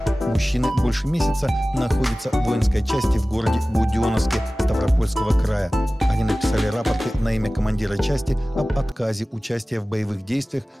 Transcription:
0.06 F#1 E4 G4 D5, kick, cross-stick, closed hi-hat, shaker
0.20 G3 B3 E4 G4, shaker
0.35 G1, kick, shaker
0.50 shaker
0.63 D4 G4 B5, closed hi-hat, shaker
0.77 G1 G3 B3 D4 G4, kick, shaker
0.92 shaker
1.06 shaker
1.19 F#1 G3 B3 D4 G4 A5, closed hi-hat, shaker
1.34 shaker
1.48 G1 G5, kick, shaker
1.62 shaker
1.76 D4 E4, closed hi-hat, shaker
1.90 G1 G3 B3 D4 G4, kick, cross-stick, shaker
2.05 clap, shaker
2.19 shaker
2.33 G1 D4 F#4 F#5, closed hi-hat, shaker
2.47 G3 B3 D4 F#4, shaker
2.62 C2, kick, shaker
2.76 shaker
2.89 E4 G4 B5, closed hi-hat, shaker
3.03 C2 G3 C4 E4 G4, kick, shaker
3.18 shaker
3.33 shaker
3.46 D2 G3 C4 E4 G4 A5, cross-stick, closed hi-hat, shaker
3.61 shaker
3.75 C2 G5, shaker
3.89 G5, shaker
4.02 E4 F#4, closed hi-hat, shaker
4.17 B1 G3 C4 E4 G4, kick, cross-stick, shaker
4.31 E5, clap, shaker
4.46 shaker
4.59 C2 E4 F#4, kick, cross-stick, closed hi-hat, shaker
4.73 G3 C4 E4 A4, shaker
4.88 A1, kick, shaker
5.02 shaker
5.16 E4 A4 B5, closed hi-hat, shaker
5.30 A1 A3 C4 E4 A4, kick, shaker
5.45 shaker
5.59 shaker
5.72 G1 A3 C4 E4 A4 A5, closed hi-hat, shaker
5.87 shaker
6.01 A1 G5, kick, snare, shaker
6.15 shaker
6.29 E4 G4, snare, closed hi-hat, shaker
6.43 A1 A3 C4 E4 A4, snare, shaker
6.58 snare, shaker
6.72 shaker
6.85 A1 E4 C5 F#5, snare, closed hi-hat, shaker
6.99 A3 C4 E4 A4, snare, shaker
7.14 E1 E3 E4 G4 B4
7.42 G3 B3 E4 G4 B5
7.57 E1
7.99 G1 G3 B3 E4 G4 A5, cross-stick
8.28 E1
8.55 G3 B3 E4 G4
8.70 E1, cross-stick

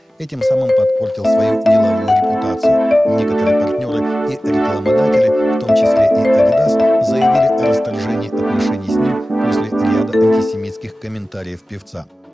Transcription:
0.41 C5
0.69 C5
1.24 A3 C4 E4 A4 E5
1.66 A3 C4 E4 A4 E5
2.08 F#5
2.21 A3 C4 E4 A4
2.63 A3 C4 E4 A4 E5
2.91 D5
3.05 A3 C4 E4 A4
3.19 A3 D4 F#4 A4
3.47 D5
3.88 A3 D4 F#4 A4
4.44 A3 D4 F#4 A4
4.85 A3 D4 F#4 A4 C5
5.14 C5
5.27 A3 D4 F#4 A4
5.68 A3 C4 E4 A4 E5
5.83 D5
5.96 E5
6.10 A3 C4 E4 A4
6.25 C5
6.38 D5
6.52 E5
6.66 A3 C4 E4 A4
6.80 E5
7.07 A3 C4 E4 G4
7.22 F#5
7.35 E5
7.49 A3 C4 E4 A4
7.63 D5
7.91 A3 B3 D4 G4
8.32 A3 B3 D4 G4
8.88 A3 B3 D4 F#4
9.30 A3 B3 D4 G4
9.71 A3 B3 D4 G4
10.13 A3 C4 E4 A4

